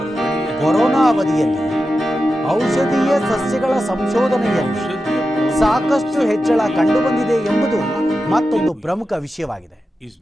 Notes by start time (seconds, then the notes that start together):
Already playing: G#3 C4 D#4 A#4
0.15 D#3 A#3 D#4 G4
0.45 D#3 A#3 D#4 G4
0.62 A#3 D#4 G4
0.76 D#3 A#3 D#4 G4
0.93 A#3 D#4 G4
1.23 A#3 D#4 G4
1.55 A#3 D#4 G4
1.68 D#3 A#3 D#4 G4
1.85 A#3 D#4 G4
1.98 D#3 A#3 D#4 G4
2.15 A#3 D#4 G4
2.29 D#3 A#3 D#4 G4
2.59 F2 C3 F3 G#3 C4 G4
2.89 F3 G#3 C4 G4
3.06 F3 G#3 C4 G4
3.20 F2 C3 F3 G#3 C4 G4
3.37 F3 G#3 C4 G4
3.68 F3 G#3 C4 G4
3.98 F3 G#3 C4 G4
4.12 F3 G#3 C4 G4
4.29 F3 G#3 C4 G4
4.43 F2 C3 F3 G#3 C4 G4
4.60 F3 G#3 C4 G4
4.73 F3 G#3 C4 G4
5.04 C3 D#3 C4 D#4 G4
5.34 D#3 C4 D#4 G4
5.50 C4 D#4 G4
5.64 C3 D#3 C4 D#4 G4
5.81 C4 D#4 G4
6.12 C4 D#4 G4
6.43 C4 D#4 G4
6.57 D#3 C4 D#4 G4
6.73 C4 D#4 G4
6.87 C3 D#3 C4 D#4 G4
7.17 D#3 C4 D#4 G4
7.48 G#3 C4 D#4 A#4
7.78 G#3 C4 D#4 A#4
7.95 C4 D#4 A#4
8.09 G#3 C4 D#4 A#4
8.25 C4 D#4 A#4
8.56 C4 D#4 A#4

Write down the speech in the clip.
ಕೊರೋನಾ ಅವಧಿಯಲ್ಲಿ ಔಷಧೀಯ ಸಸ್ಯಗಳ ಸಂಶೋಧನೆಯಲ್ಲಿ ಸಾಕಷ್ಟು ಹೆಚ್ಚಳ ಕಂಡುಬಂದಿದೆ ಎಂಬುದು ಮತ್ತೊಂದು ಪ್ರಮುಖ ವಿಷಯವಾಗಿದೆ.